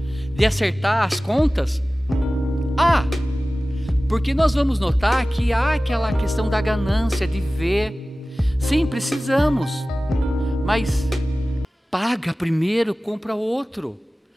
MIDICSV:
0, 0, Header, 1, 4, 480
1, 0, Start_track
1, 0, Key_signature, -3, "minor"
1, 0, Tempo, 1000000
1, 1017, Time_signature, 4, 2, 24, 8
1, 5592, End_track
2, 0, Start_track
2, 0, Title_t, "Tine electric piano"
2, 0, Program_c, 0, 4
2, 0, Control_c, 0, 64, 127
2, 0, Note_on_c, 0, 48, 77
2, 0, Note_on_c, 0, 60, 72
2, 0, Note_on_c, 0, 63, 72
2, 0, Note_on_c, 0, 67, 69
2, 0, Note_on_c, 0, 70, 86
2, 991, Note_off_c, 0, 48, 0
2, 995, Note_off_c, 0, 60, 0
2, 999, Note_off_c, 0, 63, 0
2, 1001, Note_off_c, 0, 67, 0
2, 1005, Note_on_c, 0, 48, 82
2, 1006, Note_off_c, 0, 70, 0
2, 1013, Note_on_c, 0, 60, 75
2, 1019, Note_on_c, 0, 62, 73
2, 1023, Control_c, 0, 64, 0
2, 1026, Note_on_c, 0, 63, 75
2, 1033, Note_on_c, 0, 69, 71
2, 1059, Note_off_c, 0, 69, 0
2, 1065, Note_on_c, 0, 70, 86
2, 1120, Control_c, 0, 64, 127
2, 2222, Note_off_c, 0, 70, 0
2, 2458, Note_on_c, 0, 70, 70
2, 2686, Note_off_c, 0, 70, 0
2, 2697, Note_on_c, 0, 72, 70
2, 2820, Note_off_c, 0, 72, 0
2, 2829, Note_on_c, 0, 75, 73
2, 2912, Note_off_c, 0, 48, 0
2, 2916, Note_off_c, 0, 60, 0
2, 2919, Note_off_c, 0, 62, 0
2, 2922, Note_off_c, 0, 63, 0
2, 2925, Note_on_c, 0, 48, 79
2, 2931, Note_on_c, 0, 58, 56
2, 2938, Note_on_c, 0, 63, 74
2, 2944, Control_c, 0, 64, 0
2, 2946, Note_on_c, 0, 67, 73
2, 2953, Note_on_c, 0, 70, 92
2, 2963, Note_on_c, 0, 60, 72
2, 2968, Note_off_c, 0, 58, 0
2, 3025, Control_c, 0, 64, 127
2, 3056, Note_off_c, 0, 75, 0
2, 4112, Note_off_c, 0, 48, 0
2, 4119, Note_off_c, 0, 63, 0
2, 4122, Note_off_c, 0, 67, 0
2, 4126, Note_off_c, 0, 70, 0
2, 4131, Note_off_c, 0, 60, 0
2, 4133, Note_on_c, 0, 48, 55
2, 4137, Note_on_c, 0, 60, 52
2, 4141, Note_on_c, 0, 63, 53
2, 4143, Note_on_c, 0, 67, 50
2, 4148, Note_on_c, 0, 72, 65
2, 4511, Note_on_c, 0, 82, 66
2, 4614, Note_off_c, 0, 82, 0
2, 4620, Note_on_c, 0, 79, 70
2, 4742, Note_off_c, 0, 79, 0
2, 4749, Note_on_c, 0, 75, 68
2, 4840, Note_off_c, 0, 48, 0
2, 4846, Note_on_c, 0, 48, 80
2, 4847, Note_off_c, 0, 60, 0
2, 4852, Note_on_c, 0, 60, 75
2, 4859, Note_off_c, 0, 63, 0
2, 4860, Note_off_c, 0, 67, 0
2, 4861, Note_on_c, 0, 62, 73
2, 4862, Note_off_c, 0, 72, 0
2, 4864, Control_c, 0, 64, 0
2, 4868, Note_on_c, 0, 63, 75
2, 4874, Note_on_c, 0, 69, 66
2, 4899, Note_off_c, 0, 69, 0
2, 4906, Note_on_c, 0, 70, 88
2, 4955, Control_c, 0, 64, 127
2, 4976, Note_off_c, 0, 75, 0
2, 5592, Note_off_c, 0, 48, 0
2, 5592, Note_off_c, 0, 60, 0
2, 5592, Note_off_c, 0, 62, 0
2, 5592, Note_off_c, 0, 63, 0
2, 5592, Note_off_c, 0, 70, 0
2, 5592, End_track
3, 0, Start_track
3, 0, Title_t, "808-style bass"
3, 0, Program_c, 1, 38
3, 0, Note_on_c, 1, 36, 105
3, 168, Note_off_c, 1, 36, 0
3, 190, Note_on_c, 1, 43, 100
3, 649, Note_off_c, 1, 43, 0
3, 666, Note_on_c, 1, 36, 101
3, 1003, Note_off_c, 1, 36, 0
3, 1019, Note_on_c, 1, 36, 106
3, 1373, Note_off_c, 1, 36, 0
3, 1388, Note_on_c, 1, 36, 103
3, 1848, Note_off_c, 1, 36, 0
3, 1867, Note_on_c, 1, 36, 101
3, 2097, Note_off_c, 1, 36, 0
3, 2109, Note_on_c, 1, 36, 96
3, 2338, Note_off_c, 1, 36, 0
3, 2349, Note_on_c, 1, 36, 100
3, 2578, Note_off_c, 1, 36, 0
3, 2585, Note_on_c, 1, 36, 110
3, 2922, Note_off_c, 1, 36, 0
3, 2938, Note_on_c, 1, 36, 113
3, 3293, Note_off_c, 1, 36, 0
3, 3308, Note_on_c, 1, 36, 108
3, 3768, Note_off_c, 1, 36, 0
3, 4029, Note_on_c, 1, 36, 98
3, 4258, Note_off_c, 1, 36, 0
3, 4505, Note_on_c, 1, 48, 104
3, 4747, Note_on_c, 1, 34, 99
3, 4754, Note_off_c, 1, 48, 0
3, 4852, Note_off_c, 1, 34, 0
3, 4859, Note_on_c, 1, 36, 101
3, 5099, Note_on_c, 1, 34, 97
3, 5106, Note_off_c, 1, 36, 0
3, 5221, Note_off_c, 1, 34, 0
3, 5227, Note_on_c, 1, 36, 106
3, 5592, Note_off_c, 1, 36, 0
3, 5592, End_track
4, 0, Start_track
4, 0, Title_t, "Drums"
4, 188, Note_on_c, 9, 36, 98
4, 236, Note_off_c, 9, 36, 0
4, 538, Note_on_c, 9, 38, 117
4, 586, Note_off_c, 9, 38, 0
4, 664, Note_on_c, 9, 36, 95
4, 712, Note_off_c, 9, 36, 0
4, 1018, Note_on_c, 9, 36, 124
4, 1066, Note_off_c, 9, 36, 0
4, 1386, Note_on_c, 9, 36, 93
4, 1434, Note_off_c, 9, 36, 0
4, 1499, Note_on_c, 9, 38, 112
4, 1547, Note_off_c, 9, 38, 0
4, 1866, Note_on_c, 9, 36, 91
4, 1914, Note_off_c, 9, 36, 0
4, 2108, Note_on_c, 9, 36, 92
4, 2156, Note_off_c, 9, 36, 0
4, 2348, Note_on_c, 9, 36, 93
4, 2396, Note_off_c, 9, 36, 0
4, 2458, Note_on_c, 9, 38, 117
4, 2506, Note_off_c, 9, 38, 0
4, 2584, Note_on_c, 9, 36, 88
4, 2632, Note_off_c, 9, 36, 0
4, 2938, Note_on_c, 9, 36, 121
4, 2986, Note_off_c, 9, 36, 0
4, 3306, Note_on_c, 9, 36, 96
4, 3354, Note_off_c, 9, 36, 0
4, 3419, Note_on_c, 9, 38, 118
4, 3467, Note_off_c, 9, 38, 0
4, 4028, Note_on_c, 9, 36, 96
4, 4076, Note_off_c, 9, 36, 0
4, 4378, Note_on_c, 9, 38, 114
4, 4426, Note_off_c, 9, 38, 0
4, 4504, Note_on_c, 9, 36, 89
4, 4552, Note_off_c, 9, 36, 0
4, 4857, Note_on_c, 9, 36, 123
4, 4905, Note_off_c, 9, 36, 0
4, 5225, Note_on_c, 9, 36, 89
4, 5273, Note_off_c, 9, 36, 0
4, 5338, Note_on_c, 9, 38, 119
4, 5386, Note_off_c, 9, 38, 0
4, 5592, End_track
0, 0, End_of_file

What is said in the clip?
de acertar as contas? Há. Porque nós vamos notar que há aquela questão da ganância, de ver. Sim, precisamos mas paga primeiro, compra outro.